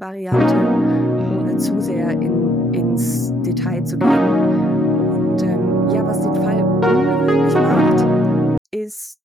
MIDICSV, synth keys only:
0, 0, Header, 1, 2, 480
1, 0, Start_track
1, 0, Key_signature, 5, "major"
1, 0, Tempo, 923077
1, 185, Time_signature, 4, 2, 24, 8
1, 4460, End_track
2, 0, Start_track
2, 0, Title_t, "Synth keys"
2, 0, Program_c, 0, 88
2, 165, Note_on_c, 0, 47, 68
2, 176, Note_on_c, 0, 54, 58
2, 187, Note_on_c, 0, 58, 59
2, 198, Note_on_c, 0, 61, 58
2, 210, Note_on_c, 0, 63, 68
2, 275, Control_c, 0, 64, 127
2, 2074, Note_off_c, 0, 47, 0
2, 2080, Note_off_c, 0, 54, 0
2, 2085, Note_off_c, 0, 58, 0
2, 2086, Note_on_c, 0, 54, 64
2, 2091, Note_off_c, 0, 61, 0
2, 2097, Note_off_c, 0, 63, 0
2, 2101, Note_on_c, 0, 58, 60
2, 2111, Control_c, 0, 64, 0
2, 2116, Note_on_c, 0, 61, 61
2, 2131, Note_on_c, 0, 63, 69
2, 2191, Control_c, 0, 64, 127
2, 3537, Note_off_c, 0, 63, 0
2, 3548, Note_on_c, 0, 70, 61
2, 3552, Note_on_c, 0, 66, 50
2, 3775, Note_off_c, 0, 70, 0
2, 3776, Note_off_c, 0, 66, 0
2, 3787, Note_on_c, 0, 68, 60
2, 3918, Note_off_c, 0, 68, 0
2, 3927, Note_on_c, 0, 66, 62
2, 3930, Note_on_c, 0, 63, 53
2, 3995, Note_off_c, 0, 54, 0
2, 4002, Note_off_c, 0, 58, 0
2, 4005, Note_on_c, 0, 47, 67
2, 4010, Note_off_c, 0, 61, 0
2, 4016, Note_on_c, 0, 54, 61
2, 4028, Note_on_c, 0, 58, 61
2, 4032, Control_c, 0, 64, 0
2, 4039, Note_on_c, 0, 61, 57
2, 4044, Note_off_c, 0, 63, 0
2, 4050, Note_on_c, 0, 63, 72
2, 4111, Control_c, 0, 64, 127
2, 4154, Note_off_c, 0, 66, 0
2, 4460, Note_off_c, 0, 47, 0
2, 4460, Note_off_c, 0, 54, 0
2, 4460, Note_off_c, 0, 58, 0
2, 4460, Note_off_c, 0, 61, 0
2, 4460, Note_off_c, 0, 63, 0
2, 4460, End_track
0, 0, End_of_file